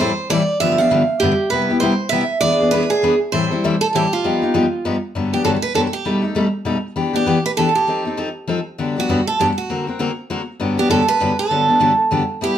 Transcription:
Already playing: C5
0.00 A2 E3 G3 C4 E4 A4
0.30 A2 E3 G3 C4 E4 A4 D5
0.60 G2 D3 F3 B3 D4 G4 E5
0.78 F3 B3 D4 G4 F5
0.91 G2 D3 F3 B3 D4 G4
1.20 G2 D3 F3 B3 D4 G4
1.50 C3 G3 B3 E4 G4 B4
1.70 B3 E4 G4
1.80 C3 G3 B3 E4 G4 C5
2.09 C3 G3 B3 E4 G4 E5
2.41 E3 B3 D4 G#4 D5
2.60 B3 D4 G#4
2.71 E3 B3 D4 G#4 B4
2.90 G#4
3.03 E3 B3 D4 G#4
3.32 A2 E3 G3 C4 E4 A4 C5
3.51 G3 C4 E4 A4
3.64 A2 E3 G3 C4 E4 A4
3.81 A4
3.95 A2 E3 G3 C4 E4 G4 A4
4.13 F4
4.24 G2 F3 B3 D#4 G4
4.42 B3 D#4 G4
4.54 G2 F3 B3 D#4 G4
4.85 G2 F3 B3 D#4 G4
5.15 G2 D3 F#3 B3 D4 G4
5.33 F#3 B3 D4 G4
5.44 G2 D3 F#3 B3 D4 G4 A4
5.62 B4
5.75 G2 D3 F#3 B3 D4 G4 A4
5.93 G4
6.05 B2 G3 A3 D#4 A4
6.22 A3 D#4 A4
6.35 B2 G3 A3 D#4 A4
6.65 B2 G3 A3 D#4 A4
6.96 E3 B3 D4 G4
7.13 B3 D4 G4
7.26 E3 B3 D4 G4
7.46 B4
7.57 E3 B3 D4 G4 A4
7.75 G4
7.88 F3 C4 D#4 A4
8.05 C4 D#4 A4
8.17 F3 C4 D#4 A4
8.47 F3 C4 D#4 A4
8.78 G2 D3 F#3 B3 D4 G4
8.96 F#3 B3 D4 F#4 G4
9.09 G2 D3 F#3 B3 D4 G4
9.27 A4
9.40 G2 D3 F#3 B3 D4 G4
9.58 F#4
9.70 D3 A#3 C4 F#4 A#4
9.87 C4 F#4 A#4
9.99 D3 A#3 C4 F#4 A#4
10.30 D3 A#3 C4 F#4 A#4
10.60 G2 D3 F#3 B3 D4 G4
10.77 F#3 B3 D4 G4
10.90 G2 D3 F#3 B3 D4 G4 A4
11.08 B4
11.20 G2 D3 F#3 B3 D4 G4
11.39 A4
11.50 G2 D3 F#3 B3 D4 G4
11.68 F#3 B3 D4 G4
11.80 G2 D3 F#3 B3 D4 G4
12.11 G2 D3 F#3 B3 D4 G4
12.41 G3 B3 E4 G4

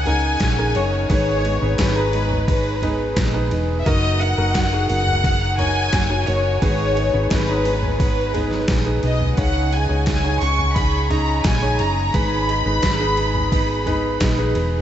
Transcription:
Already playing: C#2 C#3 D#4 G#4 A#4 C#5
0.05 C#4 D#4 G#4 A#4 G#5, floor tom, ride
0.40 A#1 C#3 G#3 C#4 D#4 G#4, kick, snare, clap, ride
0.58 D#4 G#4 A#4
0.75 F#1 C#4 D#4 G#4 C#5, ride
1.09 G#1 G#2 D#3 G#3 B3 D#4 G#4 B4 C#5, kick, ride
1.44 G#3 B3 D#4 G#4, ride
1.62 G#1 D#4 G#4 B4
1.78 G#1 G#2 D#3 G#3 B3 D#4 G#4 B4, kick, snare, clap, ride
1.96 D#4 G#4 A#5
2.13 G#3 B3 D#4 G#4, ride
2.31 floor tom
2.47 G#3 B3 D#4 G#4 B4, kick, ride
2.82 G#3 B3 D#4 G#4 B4, floor tom, ride
3.16 A#1 G#2 D#3 G#3 B3 D#4 G#4, kick, snare, clap, ride
3.34 D#4 G#4 B4
3.51 E1 G#3 B3 D#4 G#4, ride
3.79 E5
3.85 F#1 F#3 D#4 F#4 A#4 D#5, kick, ride
4.20 D#4 F#4 A#4 F#5, ride
4.38 F#1 D#4 F#4 A#4
4.55 F#3 D#4 F#4 A#4, kick, snare, clap, ride
4.73 D#4 F#4 G#4
4.89 F#1 D#4 F#4 A#4 F#5, ride
5.07 floor tom
5.23 F#3 D#4 F#4 A#4, kick, ride
5.58 D#4 F#4 A#4 C#5 G#5, floor tom, ride
5.92 F#1 F#3 D#4 F#4 A#4, kick, snare, clap, ride
6.10 D#4 F#4 C#5
6.27 F#1 D#4 F#4 A#4 C#5, ride
6.61 G#1 G#2 D#3 G#3 B3 D#4 G#4 B4 C#5, kick, ride
6.95 G#3 B3 D#4 G#4, ride
7.14 G#1 D#4 G#4 B4
7.30 G#1 G#2 D#3 G#3 B3 D#4 G#4 B4, kick, snare, clap, ride
7.48 D#4 G#4 A#5
7.65 G#3 B3 D#4 G#4, ride
7.83 floor tom
7.99 G#3 B3 D#4 G#4 B4, kick, ride
8.34 G#3 B3 D#4 G#4 B4, floor tom, ride
8.51 snare
8.68 A#1 G#2 D#3 G#3 B3 D#4 G#4, kick, snare, clap, ride
8.86 D#4 G#4 B4
9.03 B1 G#3 B3 D#4 G#4 D#5, ride
9.20 floor tom
9.37 C#2 C#3 G#3 C#4 D#4 G#4 C#5 F#5, kick, ride
9.72 C#4 D#4 G#4 G#5, ride
9.89 C#2 D#4 G#4 C#5
10.07 C#3 G#3 C#4 D#4 G#4 G#5, kick, snare, clap, ride
10.24 D#4 G#4 C#5
10.41 C#2 C#4 D#4 G#4 C#6, ride
10.59 floor tom
10.75 G#3 C#4 D#4 G#4 B5, kick, ride
11.09 C#4 D#4 G#4 D#5 A#5, floor tom, ride
11.44 A#1 C#3 G#3 C#4 D#4 G#4 G#5, kick, snare, clap, ride
11.62 D#4 G#4 C#5
11.79 F#1 C#4 D#4 G#4 A#5, ride
12.13 G#1 G#2 D#3 G#3 B3 D#4 G#4 B4 B5, kick, ride
12.48 G#3 B3 D#4 G#4, ride
12.66 G#1 D#4 G#4 B4
12.83 G#1 G#2 D#3 G#3 B3 D#4 G#4, kick, snare, clap, ride
13.01 D#4 G#4 B4
13.17 G#3 B3 D#4 G#4, ride
13.35 floor tom
13.52 G#3 B3 D#4 G#4, kick, ride
13.86 G#3 B3 D#4 G#4 B4, floor tom, ride
14.20 A#1 G#2 D#3 G#3 B3 D#4 G#4, kick, snare, clap, ride
14.39 D#4 G#4 B4
14.55 E1 G#3 B3 D#4 G#4, ride

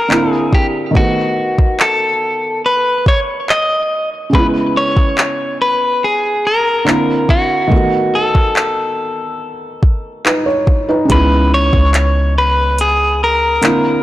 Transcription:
Already playing: A#4
0.09 D3 A#3 C4 E4, clap
0.32 G#4
0.53 G4, kick
0.91 D#3 A3
0.95 B3 F#4, kick
1.58 kick
1.80 A4, clap
2.66 B4
3.06 C#5, kick
3.49 D#5, clap
4.30 C#3 G#3, kick
4.35 B3 E4 B4
4.77 C#5
4.97 kick
5.18 clap
5.62 B4
6.04 G#4
6.47 A#4
6.85 D3 A#3 C4, clap
6.89 E4
7.29 F#4, kick
7.67 D#3 A3
7.72 B3 F#4, kick
8.15 A4
8.35 kick
8.56 clap
9.83 kick
10.25 D#4 B4, clap
10.46 C#5
10.67 kick
10.88 D#4 B4
11.05 C#3 G#3
11.10 C#2 B3 E4 B4, kick, closed hi-hat
11.54 C#5
11.73 C#2, kick
11.94 clap, closed hi-hat
12.38 B4
12.78 G#4, closed hi-hat
13.24 A#4
13.61 D3 A#3 C4, clap, closed hi-hat
13.65 E4

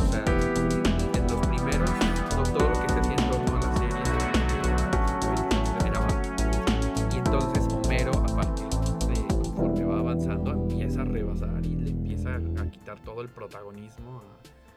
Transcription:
Already playing: F#1 E3 A3 C4 E4
0.12 closed hi-hat
0.27 E1 E3 G3 B3 E4 G4, kick, closed hi-hat
0.41 closed hi-hat
0.56 E1, closed hi-hat
0.71 closed hi-hat
0.85 E1, snare, closed hi-hat
0.99 closed hi-hat
1.14 E1, kick, closed hi-hat
1.29 closed hi-hat
1.43 kick, closed hi-hat
1.58 closed hi-hat
1.72 E1, closed hi-hat
1.87 closed hi-hat
2.01 E1, snare, closed hi-hat
2.16 closed hi-hat
2.31 E1, closed hi-hat
2.45 closed hi-hat
2.60 B1 D3 F#3 A3 B3 D4 F#4, kick, closed hi-hat
2.75 closed hi-hat
2.89 B1, kick, closed hi-hat
3.04 closed hi-hat
3.18 B1, snare, closed hi-hat
3.33 closed hi-hat
3.47 B1, kick, closed hi-hat
3.62 closed hi-hat
3.76 kick, closed hi-hat
3.91 closed hi-hat
4.05 B1, closed hi-hat
4.20 closed hi-hat
4.34 B1, snare, closed hi-hat
4.49 closed hi-hat
4.64 B1, closed hi-hat
4.78 closed hi-hat
4.93 A1 A3 C#4 F#4, kick, closed hi-hat
5.08 closed hi-hat
5.22 A1, closed hi-hat
5.37 closed hi-hat
5.51 A1, snare, closed hi-hat
5.66 closed hi-hat
5.80 A1, kick, closed hi-hat
5.95 closed hi-hat
6.09 kick, closed hi-hat
6.24 closed hi-hat
6.38 A1, closed hi-hat
6.53 closed hi-hat
6.67 A1, snare, closed hi-hat
6.82 closed hi-hat
6.96 A1, closed hi-hat
7.11 closed hi-hat
7.26 A1 E3 A3 C4 E4, kick, closed hi-hat
7.41 closed hi-hat
7.55 A1, kick, closed hi-hat
7.70 closed hi-hat
7.84 A1, closed hi-hat
7.99 closed hi-hat
8.13 A1, kick, closed hi-hat
8.28 closed hi-hat
8.42 kick, closed hi-hat
8.57 closed hi-hat
8.71 A1, closed hi-hat
8.86 closed hi-hat
9.01 A1, closed hi-hat
9.15 closed hi-hat
9.30 A1, kick, closed hi-hat
9.44 closed hi-hat
9.57 E1 E3 G3 B3
9.61 E4

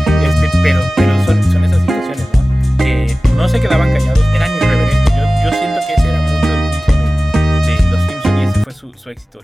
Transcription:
Already playing: D#5
0.06 D#2 G3 A#3 D#4 G4, cabasa
0.36 D#2 A#2, cabasa
0.52 F2, cabasa
0.81 F2 C3, cabasa
0.97 G2 G#3 C4 F4 G#4, cabasa
1.27 G#2 C4 F4, cabasa
1.42 F2, cabasa
1.73 F2 C3, cabasa
1.88 G#3 C4 F4 G#4, cabasa
2.17 F2 C3, cabasa
2.34 C2, kick, closed hi-hat, cabasa
2.63 cabasa
2.79 D#4 G4 C5, closed hi-hat, cabasa
3.09 closed hi-hat, cabasa
3.25 A#1 C5, kick, cross-stick, closed hi-hat, cabasa
3.54 cabasa
3.70 C2 D#4 G4 C5, closed hi-hat, cabasa
4.00 closed hi-hat, cabasa
4.15 G#1 D#5, kick, closed hi-hat, cabasa
4.45 cabasa
4.61 A#1 D#4 G#4 C5, closed hi-hat, cabasa
4.91 C2, closed hi-hat, cabasa
5.06 G#1 F5, kick, cross-stick, closed hi-hat, cabasa
5.36 cabasa
5.52 D#4 G#4 C5, closed hi-hat, cabasa
5.81 closed hi-hat, cabasa
5.98 D#2 D#5, kick, closed hi-hat, cabasa
6.27 cabasa
6.43 A#3 D#4 G4, closed hi-hat, cabasa
6.72 closed hi-hat, cabasa
6.88 D2 D#5, kick, cross-stick, closed hi-hat, cabasa
7.18 cabasa
7.34 D#2 A#3 D#4 G4, closed hi-hat, cabasa
7.63 closed hi-hat, cabasa
7.79 F2, kick, closed hi-hat, cabasa
8.08 muted clean electric guitar stroke, cabasa
8.24 G2 C4 F4 G#4, closed hi-hat, cabasa
8.54 G#2, closed hi-hat, cabasa

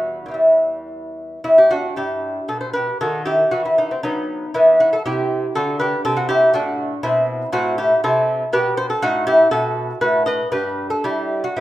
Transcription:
Already playing: E2 E3 G3 F#4
0.26 E2 E3
0.31 G3 E4
1.44 E2 E4
1.58 G4
1.71 D4 F#4
1.96 G2 E4 G4
2.48 B2 A4
2.61 C5
2.73 G4 B4
3.01 D#3 F#4 A4
3.25 E4 G4
3.51 E3 F#4
3.65 E4
3.78 D#4
3.91 C4
4.03 F#3 B3 D#4
4.54 E3 B3 E4
4.80 F#4
4.93 A4
5.06 C3 E4 G4
5.55 D3 F#4 A4
5.80 G4 B4
6.05 C3 A4
6.17 F#4
6.29 E4 G4
6.54 A2 D4 F#4
7.03 B2 C4 E4
7.52 A2 C4 F#4
7.78 E4 G4
8.04 C3 E4 A4
8.53 B2 G4 B4
8.77 C5
8.90 A4
9.02 A2 D#4 F#4
9.27 E4 G4
9.51 B2 F#4 A4
10.01 A2 F#4 B4
10.26 B4 D#5
10.52 G2 G4 B4
10.90 A4
11.04 G3 E4 G4
11.44 F#4
11.56 A2 E4

